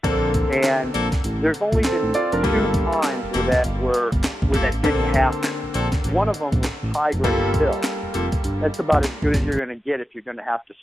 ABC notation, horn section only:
X:1
M:4/4
L:1/8
Q:"Swing 16ths" 1/4=100
K:Bb
V:1 name="Horn section"
[B,CDA] z2 [B,CDA] z4 | [B,FGA] z2 [B,FGA] z3 [B,FGA] | [B,CDA] z2 [B,CDA] z4 | [B,FGA] z2 [B,FGA] z4 |]